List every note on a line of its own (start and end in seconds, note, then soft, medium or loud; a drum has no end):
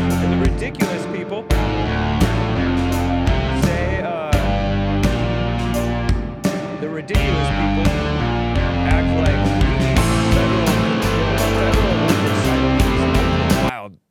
0.00 0.41 F1 loud
0.00 0.43 F2 loud
0.09 0.66 D4 medium
0.09 0.66 F4 medium
0.09 0.66 A4 medium
0.09 closed hi-hat medium
0.45 kick medium
0.80 1.36 D4 medium
0.80 1.37 F4 medium
0.80 1.37 A4 medium
0.80 snare loud
0.80 closed hi-hat medium
1.50 1.84 G#1 medium
1.50 1.85 G#2 loud
1.50 2.06 D4 medium
1.50 2.07 F4 medium
1.50 2.07 A4 loud
1.50 kick loud
1.50 closed hi-hat medium
1.85 2.18 D1 medium
1.85 2.20 D2 loud
2.20 2.54 A1 medium
2.20 2.55 A2 loud
2.20 2.77 D4 loud
2.20 2.78 F4 medium
2.20 2.78 A4 medium
2.20 kick medium
2.20 snare loud
2.20 closed hi-hat medium
2.56 3.23 F1 loud
2.56 3.25 F2 loud
2.76 snare soft
2.91 3.48 D4 medium
2.91 3.48 F4 medium
2.91 3.48 A4 medium
2.91 closed hi-hat medium
3.26 3.60 C2 medium
3.26 3.61 C3 medium
3.26 3.44 E5 medium
3.26 kick medium
3.45 3.61 F5 medium
3.61 3.95 D1 medium
3.61 3.90 D2 medium
3.61 4.19 D4 medium
3.61 4.19 F4 medium
3.61 4.19 A4 medium
3.61 3.95 A5 medium
3.61 snare loud
3.61 closed hi-hat medium
3.99 4.31 A5 medium
4.32 4.99 G1 medium
4.32 5.02 G2 loud
4.32 4.89 D4 medium
4.32 4.89 G4 medium
4.32 4.90 D5 medium
4.32 kick loud
4.32 closed hi-hat medium
5.03 6.05 A#1 medium
5.03 6.08 A#2 loud
5.03 5.59 D4 loud
5.03 5.60 G4 medium
5.03 5.60 D5 loud
5.03 kick medium
5.03 snare loud
5.03 closed hi-hat medium
5.58 snare soft
5.74 6.30 D4 medium
5.74 6.31 G4 medium
5.74 6.31 D5 loud
5.74 closed hi-hat medium
6.09 kick medium
6.44 7.00 D4 medium
6.44 7.01 G4 medium
6.44 7.01 D5 loud
6.44 snare loud
6.44 closed hi-hat medium
7.14 7.48 C#2 medium
7.14 7.48 C#3 medium
7.14 7.71 G4 medium
7.14 7.72 D5 medium
7.14 kick loud
7.14 closed hi-hat medium
7.49 7.83 G1 loud
7.49 7.84 G2 loud
7.85 8.18 D2 loud
7.85 8.19 D3 loud
7.85 8.41 D4 medium
7.85 8.42 G4 medium
7.85 8.42 D5 loud
7.85 kick medium
7.85 snare loud
7.85 closed hi-hat medium
8.18 8.53 A#1 loud
8.18 8.54 A#2 medium
8.53 9.22 F1 medium
8.53 9.24 F2 medium
8.53 9.11 D4 medium
8.53 9.12 G4 medium
8.53 9.12 D5 medium
8.53 kick medium
8.91 kick medium
9.25 9.59 G1 medium
9.25 9.60 G2 loud
9.25 9.82 D4 medium
9.25 9.82 G4 medium
9.25 9.83 D5 medium
9.25 kick medium
9.45 snare medium
9.60 9.94 C2 medium
9.60 9.95 C3 loud
9.60 kick loud
9.80 snare medium
9.95 10.44 A1 loud
9.95 10.29 A2 medium
9.95 10.31 E3 loud
9.95 10.43 A3 medium
9.95 10.31 A3 loud
9.95 10.44 C4 medium
9.95 10.53 C4 loud
9.95 10.44 E4 medium
9.95 10.53 E4 loud
9.95 10.54 A4 loud
9.95 10.54 C5 loud
9.95 kick loud
9.95 crash loud
10.13 tambourine soft
10.31 10.65 A2 medium
10.31 10.67 E3 medium
10.31 10.66 A3 medium
10.31 kick medium
10.31 closed hi-hat medium
10.31 tambourine medium
10.49 10.82 A1 medium
10.49 tambourine soft
10.66 11.00 A2 loud
10.66 11.02 E3 loud
10.66 11.02 A3 loud
10.66 11.24 C4 medium
10.66 11.24 E4 medium
10.66 11.24 A4 medium
10.66 11.25 C5 loud
10.66 snare loud
10.66 closed hi-hat loud
10.66 tambourine loud
11.00 11.82 G1 medium
11.00 11.37 A2 medium
11.00 11.37 E3 medium
11.00 11.38 A3 medium
11.00 11.04 G#4 medium
11.00 closed hi-hat medium
11.00 tambourine medium
11.05 11.21 A4 medium
11.22 11.38 G4 loud
11.38 11.72 A2 medium
11.38 11.72 E3 medium
11.38 11.73 A3 loud
11.38 11.71 A3 medium
11.38 11.95 C4 medium
11.38 11.71 C4 soft
11.38 11.56 D4 loud
11.38 11.95 E4 medium
11.38 11.72 E4 medium
11.38 11.95 A4 medium
11.38 11.96 C5 medium
11.38 closed hi-hat loud
11.53 11.57 G#4 medium
11.53 tambourine medium
11.58 11.73 A4 loud
11.72 12.07 A2 medium
11.72 12.08 E3 loud
11.72 12.08 A3 medium
11.72 kick loud
11.72 closed hi-hat medium
11.72 tambourine medium
11.77 11.92 G4 medium
11.90 12.07 A2 medium
11.90 12.09 D4 medium
11.90 tambourine soft
12.08 12.41 G2 loud
12.08 12.42 A2 loud
12.08 12.42 E3 loud
12.08 12.42 A3 loud
12.08 12.42 C4 medium
12.08 12.43 E4 medium
12.08 12.11 G#4 medium
12.08 12.45 A4 medium
12.08 12.43 C5 medium
12.08 snare loud
12.08 closed hi-hat loud
12.08 tambourine loud
12.13 12.27 A4 loud
12.27 12.45 G4 medium
12.27 closed hi-hat medium
12.44 12.76 C2 loud
12.44 12.78 C3 loud
12.44 12.79 G3 medium
12.44 13.29 C4 medium
12.44 12.79 C4 loud
12.44 13.29 E4 medium
12.44 13.29 G4 medium
12.44 13.29 C5 medium
12.44 closed hi-hat medium
12.48 12.81 D4 medium
12.79 13.13 C3 medium
12.79 13.15 G3 loud
12.79 13.14 C4 loud
12.79 13.50 C4 loud
12.79 kick loud
12.79 closed hi-hat medium
12.83 13.48 A3 medium
12.97 13.52 E2 medium
12.97 tambourine soft
13.14 13.47 C3 medium
13.14 13.49 G3 loud
13.14 13.49 C4 loud
13.14 kick medium
13.14 closed hi-hat medium
13.14 tambourine medium
13.32 tambourine soft
13.49 13.69 A1 loud
13.49 13.69 C3 loud
13.49 13.69 G3 loud
13.49 13.69 G3 medium
13.49 13.69 C4 loud
13.49 13.69 C4 medium
13.49 13.69 E4 medium
13.49 13.69 G4 medium
13.49 snare loud
13.49 closed hi-hat loud
13.49 tambourine loud
13.53 13.69 E4 medium
13.53 13.69 C5 medium